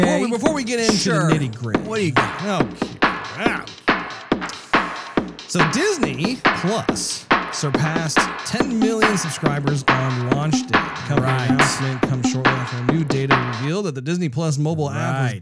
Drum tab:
HH |xxxxxxxxxxxxxxxx|xxoxxxoxxxoxxxox|xxoxxxoxxxoxxxox|xxoxxxoxxxoxxxox|
CP |----------------|----x-------x---|----x----x--x---|----x-------x---|
CG |----------------|----------------|----------------|----------------|
BD |o---o---o---o---|o---o---o-o-o---|o---o---o---o---|o---o---o-o-o---|

HH |xxoxxxoxxxoxxxox|xxoxxxoxxxoxxxox|xxoxxxoxxxoxxxox|xxoxxxoxxxoxxxox|
CP |----x----x--x---|----x-------x---|----x----x--x---|----x-------x---|
CG |----------------|--o-------------|--o--------o----|--o-------------|
BD |o---o---o-o-o---|o---o---o-o-o---|o---o---o---o---|o---o---o-o-o---|